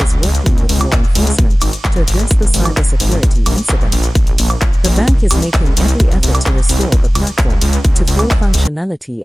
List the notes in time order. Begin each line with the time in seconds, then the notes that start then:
0.00 C#2, kick, clap, shaker
0.12 shaker
0.23 C#2, open hi-hat, ride, shaker
0.35 closed hi-hat, shaker
0.46 C#2, kick, closed hi-hat, shaker
0.58 closed hi-hat, shaker
0.69 C#2, open hi-hat, ride, shaker
0.81 closed hi-hat, high woodblock, shaker
0.92 C#2, kick, clap, closed hi-hat, shaker
1.04 shaker
1.15 C#2, open hi-hat, ride, shaker
1.27 closed hi-hat, shaker
1.38 G#1, kick, closed hi-hat, shaker
1.50 shaker
1.62 G#1, open hi-hat, ride, high woodblock, shaker
1.73 closed hi-hat, shaker
1.85 G#1, kick, clap, closed hi-hat, shaker
1.96 closed hi-hat, shaker
2.08 G#1, open hi-hat, ride, shaker
2.19 closed hi-hat, shaker
2.31 G#1, kick, closed hi-hat, shaker
2.42 closed hi-hat, shaker
2.54 G#1, open hi-hat, ride, shaker
2.65 closed hi-hat, high woodblock, shaker
2.77 G#1, kick, clap, closed hi-hat, shaker
2.89 shaker
3.00 G#1, open hi-hat, ride, shaker
3.12 closed hi-hat, shaker
3.23 A#1, kick, closed hi-hat, shaker
3.35 shaker
3.46 A#1, open hi-hat, ride, high woodblock, shaker
3.58 closed hi-hat, shaker
3.69 A#1, kick, clap, closed hi-hat, shaker
3.81 shaker
3.92 A#1, open hi-hat, ride, shaker
4.04 closed hi-hat, shaker
4.15 A#1, kick, closed hi-hat, shaker
4.27 closed hi-hat, shaker
4.38 A#1, open hi-hat, ride, shaker
4.50 closed hi-hat, high woodblock, shaker
4.61 A#1, kick, clap, closed hi-hat, shaker
4.73 shaker
4.85 A#1, open hi-hat, ride, shaker
4.96 closed hi-hat, shaker
5.08 C2, kick, closed hi-hat, shaker
5.19 shaker
5.31 C2, open hi-hat, ride, high woodblock, shaker
5.42 closed hi-hat, shaker
5.54 C2, kick, clap, closed hi-hat, shaker
5.66 shaker
5.77 C2, open hi-hat, ride, shaker
5.88 closed hi-hat, shaker
6.00 C2, kick, closed hi-hat, shaker
6.12 closed hi-hat, shaker
6.23 C2, open hi-hat, ride, shaker
6.35 closed hi-hat, high woodblock, shaker
6.46 C2, kick, clap, closed hi-hat, shaker
6.58 shaker
6.69 C2, open hi-hat, ride, shaker
6.81 closed hi-hat, shaker
6.92 C#2, kick, closed hi-hat, shaker
7.04 shaker
7.15 C#2, open hi-hat, ride, high woodblock, shaker
7.27 closed hi-hat, shaker
7.38 C#2, kick, clap, closed hi-hat, shaker
7.50 shaker
7.61 C#2, open hi-hat, ride, shaker
7.73 closed hi-hat, shaker
7.84 C#2, kick, closed hi-hat, shaker
7.96 closed hi-hat, shaker
8.08 C#2, open hi-hat, ride, shaker
8.19 closed hi-hat, high woodblock, shaker
8.31 C#2, kick, clap, closed hi-hat, shaker
8.42 shaker
8.54 C#2, open hi-hat, ride, shaker